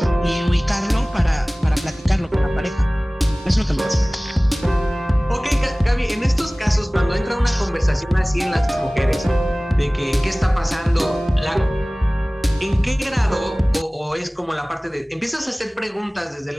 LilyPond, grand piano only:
\new Staff \with { instrumentName = "Grand piano" } { \time 4/4 \key f \minor \tempo 4 = 104 << { r1 | r1 | r1 | r2 r8 g''16 f''16 ees''8 des''8 |
r1 | r1 | } \\ { <f f' g' c''>1 | <g g' bes' des''>2~ <g g' bes' des''>8 <g g' bes' des''>4. | <f f' g' c''>1 | <g g' bes' des''>2.~ <g g' bes' des''>8 <g g' bes' ees''>8 |
<f f' g' c''>2. <f f' g' ees''>4 | <g g' bes' des''>2. <g g' bes' des''>4 | } >> }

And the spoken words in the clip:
Y ubicarlo para, para platicarlo con la pareja. Es lo que me pasa. Ok, Gaby, en estos casos, cuando entra una conversación así en las mujeres, de que qué está pasando, la, ¿en qué grado o, es como la parte de, empiezas a hacer preguntas desde el